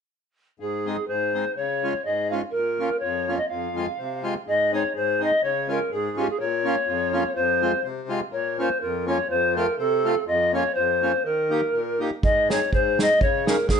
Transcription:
0.60 G#2 G#4
0.86 G#3 C4 D#4
1.08 G#2 C5
1.34 G#3 C4 D#4
1.56 C#3 C#5
1.83 G#3 C#4 F4
2.05 G#2 D#5
2.30 G#3 C#4 F4 F5
2.51 A#2 A#4
2.79 A#3 C#4 F4
2.99 F2 C#5
3.28 A#3 C#4 F4
3.37 D#5
3.48 F2 F5
3.76 G#3 C4 F4
3.99 C3
4.23 G#3 C4 F4
4.47 G#2 D#5
4.73 G#3 C4 D#4 C#5
4.95 G#2 C5
5.20 G#3 C4 D#4 D#5
5.43 C#3 C#5
5.68 G#3 C#4 F4 A#4
5.91 G#2 G#4
6.17 G#3 C#4 F4 G4
6.30 G#4
6.40 A#2 C#5
6.65 A#3 C#4 F4
6.87 F2
7.13 A#3 C#4 F4
7.35 F2 C5
7.62 G#3 C4 F4
7.84 C3
8.09 G#3 C4 F4
8.32 A#2 C#5
8.59 A#3 C#4 F4 C5
8.81 F2 A#4
9.07 A#3 C#4 F4 C#5
9.29 F2 C5
9.56 A3 C4 F4 A#4
9.78 C3 A4
10.05 A3 C4 F4
10.27 F2 D#5
10.54 A#3 C#4 F4 C#5
10.75 F2 C5
11.02 A#3 C#4 F4
11.24 D#3 A#4
11.50 A#3 D#4 G4
11.73 A#2
12.00 A#3 D#4 G4
12.23 G#2 D#5, kick
12.50 C4 D#4 G#4 C#5, snare
12.72 G#2 C5, kick
12.99 C4 D#4 G#4 D#5, snare
13.21 C#3 C#5, kick
13.46 C#4 D#4 G#4 A#4, snare
13.68 G#2 G#4, kick, snare

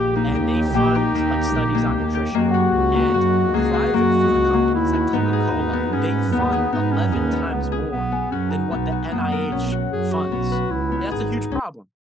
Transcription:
Already playing: A#1 D#3 A#3 G4
0.15 A#3 D#4
0.35 D#2 G4
0.74 A#1 A#3 G4 G5
0.95 D#4 G4
1.15 D#2 A#3
1.55 A#1 G4
1.75 A#3
1.96 D#2
2.15 G4
2.35 F#2 G#3 A#3 F#4 D#5
2.51 F#4 F#5
2.75 C#2
2.94 A#3
3.14 F#2 F#4
3.54 C#2 A#3 G#4
3.74 F#4
3.94 F#2 A#3 F#4
4.34 C#2 F#4
4.53 A#3
4.74 D#2 E4
4.93 F#4
5.13 G#2 B3 D#4 B4
5.33 G#4
5.54 D#2
5.73 B3
5.93 G#2 C#4 G#4
6.32 D#2 B3
6.52 G#4
6.73 G#2 B3 D#4
6.92 C#4
7.12 D#2 G#4
7.32 B3
7.52 C#2 B3
7.72 G#4
7.91 B1 B3
8.12 B3 G#5
8.31 F#2 C#4 F#4
8.51 D#4
8.72 B1 B3
8.92 F#4
9.11 F#2 A#3 B3
9.32 A#4
9.52 B1 C#4
9.72 F#4
9.92 F#2 G#4
10.12 F#4
10.32 B1 B3
10.52 B4
10.71 C#2 E4
10.92 B3
11.11 G#1 D#4 G#4
11.52 C#2 C#4

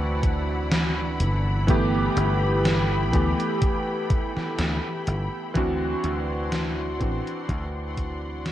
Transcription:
Already playing: D2 E3 C4 D4 E4 F#4 D5 F#5 B5
0.23 kick, closed hi-hat
0.72 snare, closed hi-hat
1.20 G1, closed hi-hat
1.67 E3 A3 B3 G4 A4 G5, kick, closed hi-hat
2.17 G1, closed hi-hat
2.65 snare, closed hi-hat
3.12 D2 E3 A3 B3 G4, kick, closed hi-hat
3.40 closed hi-hat
3.62 kick, closed hi-hat
4.10 kick, closed hi-hat
4.37 muted slap bass stroke, snare
4.59 D2, snare, closed hi-hat
5.07 G1, closed hi-hat
5.54 D2 E3 C4 D4 F#4 D5 F#5 C6, kick, closed hi-hat
6.04 D2, closed hi-hat
6.52 snare, closed hi-hat
6.99 A1 E3 C4 D4 F#4, kick, closed hi-hat
7.27 closed hi-hat
7.49 D2, kick, closed hi-hat
7.97 kick, closed hi-hat
8.46 snare, closed hi-hat

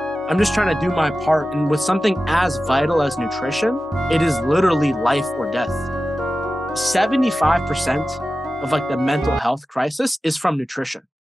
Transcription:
Already playing: F#1 C#4 D#4 F#4 G#5
0.15 F#5
0.38 F#1 F4 G#5
0.65 C#4
0.89 F4 F5
1.15 F#4
1.40 D#4 D#5
1.66 C#4
2.15 F#1 F4 C#5
2.41 C#4
2.66 F4 A#4
2.92 F#4 C5
3.16 D#4 F#5
3.42 C#4
3.92 F#1 F4 F5
4.17 C#4
4.42 F4 C#5
4.67 F#4 D#5
4.92 D#4 D#5
5.16 C#4
5.67 F#1 F4 C#5
5.93 C#4
6.18 F4 A#4
6.43 F#4
6.69 D#4 C5
6.95 C#4
7.07 C#5
7.20 D#5
7.44 F#1 F4 F5
7.70 C#4
7.96 F4
8.20 F#4 D#5
8.44 D#4 F5
8.70 C#4
8.97 F#5
9.16 G4
9.21 C#2 A#3 G#4 F5

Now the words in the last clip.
I'm just trying to do my part. And with something as vital as nutrition, it is literally life or death. 75% of like the mental health crisis is from nutrition.